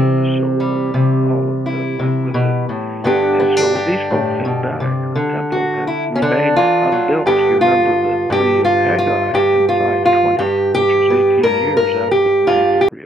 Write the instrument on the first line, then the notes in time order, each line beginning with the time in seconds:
steel-string acoustic guitar
Already playing: C3 E3 G3 C4 G4
0.60 G3
0.94 C3
1.66 E4
1.99 C3
2.34 B2
2.69 A2
3.04 G2 D3 B3 D4 G4
3.40 B3
3.57 D4
3.75 G4
4.10 A2
4.45 B2
4.80 C3
5.15 D3
5.52 F#4
5.87 E4
6.16 C#4
6.22 D3 D4
6.56 E3 F4
6.92 F#3
7.26 G2 D3 B3 G4
7.61 F4
8.30 G2 G4
8.65 F4
8.99 F4
9.34 G2 G4
9.69 F4
10.05 F4
10.39 G2 G4
10.75 G4
11.10 B3
11.43 G2 A#4
11.77 A#4
12.11 G4
12.47 G2 F4
12.81 G4